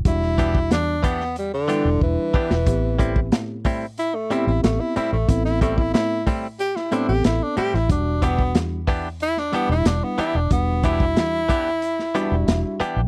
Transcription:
<<
  \new Staff \with { instrumentName = "Tenor saxophone" } { \time 4/4 \key e \minor \tempo 4 = 92 e'4 d'8 b8 g16 d8. e4~ | e4 r4 e'16 a16 e'16 e'16 a16 e'16 e'16 a16 | e'16 e'16 a16 e'16 e'8 r8 g'16 e'16 d'16 g'16 e'16 d'16 g'16 e'16 | d'8 b8 r4 e'16 d'16 b16 e'16 d'16 b16 e'16 d'16 |
b8 e'2. r8 | }
  \new Staff \with { instrumentName = "Tine electric piano" } { \time 4/4 \key e \minor << { r1 | r1 | r1 | r1 |
r2 r8 d''8 e''8 g''8 | } \\ { <g d' fis'>4. r4 <g d' e'>4 r8 | <b c' g'>4. r4 <b c' g'>4 r8 | <b c' a'>4. r4 <b c' a'>4 r8 | <g d' fis'>4. r4 <g d' e'>4 r8 |
<g d' fis'>4. r4 <g d' fis'>4 r8 | } >> }
  \new Staff \with { instrumentName = "Clean electric guitar" } { \time 4/4 \key e \minor r8 <e b d' g'>8 r8 <e b d' g'>8 r8 <e b d' g'>8 r8 <e b d' g'>8 | r8 <a, g c' e'>8 r8 <a, g c' e'>8 r8 <a, g c' e'>8 r8 <a, g c' e'>8 | r8 <a, g c' e'>8 r8 <a, g c' e'>8 r8 <a, g c' e'>8 r8 <a, g c' e'>8 | r8 <e b d' g'>8 r8 <e b d' g'>8 r8 <e b d' g'>8 r8 <e b d' g'>8 |
r8 <e b d' g'>8 r8 <e b d' g'>8 r8 <e b d' g'>8 r8 <e b d' g'>8 | }
  \new Staff \with { instrumentName = "Fingered electric bass" } { \clef bass \time 4/4 \key e \minor e,,4 e,4.~ e,16 e,,16 e,,16 r8 e,,16 | a,,4 a,4.~ a,16 a,,16 a,,16 r8 a,,16 | a,,4 a,4.~ a,16 a,,16 a,,16 r8 a,,16 | e,,4 e,4.~ e,16 e,,16 e,,16 r8 e,,16 |
e,,4 e,4.~ e,16 e,,16 e,,16 r8 b,,16 | }
  \new DrumStaff \with { instrumentName = "Drums" } \drummode { \time 4/4 <hh bd>16 sn16 <hh bd>16 bd16 <hh sn>8 <hh bd>16 sn16 hh8 hh8 bd8 bd16 sn16 | <hh bd>8 <hh bd>16 bd16 <hh sn>8 <hho bd>8 hh8 hh8 <hh sn>8 hh8 | <hh bd>16 sn16 <hh bd>16 bd16 <hh sn>8 <hho bd>8 hh16 sn16 hh8 <hh sn>8 hh16 sn16 | <hh bd>8 <hh bd>16 bd16 <hh sn>8 <hho bd>8 hh16 sn16 hh8 <hh sn>8 hh8 |
<hh bd>8 <hh bd>16 bd16 <hh sn>8 <hh bd>8 hh16 sn16 hh8 <hh sn>8 hh8 | }
>>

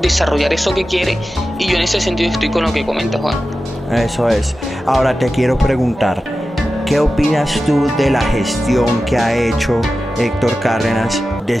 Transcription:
<<
  \new Staff \with { instrumentName = "Hollow-body jazz guitar" } { \time 5/8 \key d \major \tempo 4 = 92 r16 <d a cis' fis'>4. r16 <d a cis' fis'>8 | r16 <a d' e' g'>4. r16 <a e' g' d''>8 | r16 <fis cis' e' a'>4. r16 <fis cis' e' a'>8 | r16 <e b d' g'>4. r16 <e b d' g''>8 |
<d a fis' cis''>16 <d a fis' cis''>4.~ <d a fis' cis''>16 r8 | <d a fis' cis''>16 <d a fis' cis''>4.~ <d a fis' cis''>16 r8 | <g fis' a' b' cis''>16 <g fis' a' b' cis''>4.~ <g fis' a' b' cis''>16 r8 | }
  \new Staff \with { instrumentName = "Flugelhorn" } { \time 5/8 \key d \major r2 r8 | r2 r8 | r2 r8 | r2 r8 |
d'2~ d'8~ | d'4. cis'4 | d'2~ d'8 | }
  \new Staff \with { instrumentName = "Synth arpeggio sound" } { \time 5/8 \key d \major d'4 cis'4 d8 | d'4 cis'4 d''8 | cis'4 b4 cis'8 | d'4 cis'4 d'8 |
d'4 cis''4 d'8 | d'4 cis''4 d8 | d'4 cis''4 d'8 | }
  \new Staff \with { instrumentName = "Bass clarinet" } { \clef bass \time 5/8 \key d \major fis4. fis8 cis'8 | a2 cis8~ | cis4 e8 r8 fis16 d16 | e4. g8 fis8~ |
fis4 e8 d8 e8 | fis2 r8 | r4. g4 | }
  \new Staff \with { instrumentName = "Upright bass" } { \clef bass \time 5/8 \key d \major d,4. a,,16 r16 e,16 r16 | a,,4. e,16 r16 a,16 r16 | fis,,4. cis,16 r16 fis,16 r16 | e,,4. r4 |
d,8 r16 d8. d,8 r16 d16~ | d16 r16 a,,8 r16 d,8. d,8 | g,,8 r16 g,8. g,,8 r16 g,16 | }
  \new DrumStaff \with { instrumentName = "Drums" } \drummode { \time 5/8 <hh bd>8 hh8 <hh bd>8 <hh sn>8 hh8 | <hh bd>8 hh8 <hh bd>8 <hh sn>8 hh8 | <hh bd>8 hh8 <hh bd sn>8 <hh sn>8 hh8 | <hh bd>8 <hh bd>8 <hh bd>8 r4 |
<hh bd>8 hh8 hh8 <hh sn>8 hh8 | <hh bd>8 hh8 <hh sn>8 <hh sn>8 hh8 | <hh bd>8 hh8 hh8 <hh sn>8 hh8 | }
>>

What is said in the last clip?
desarrollar eso que quiere. Y yo en ese sentido estoy con lo que comenta Juan. Eso es. Ahora te quiero preguntar, ¿qué opinas tú de la gestión que ha hecho Héctor Cárdenas de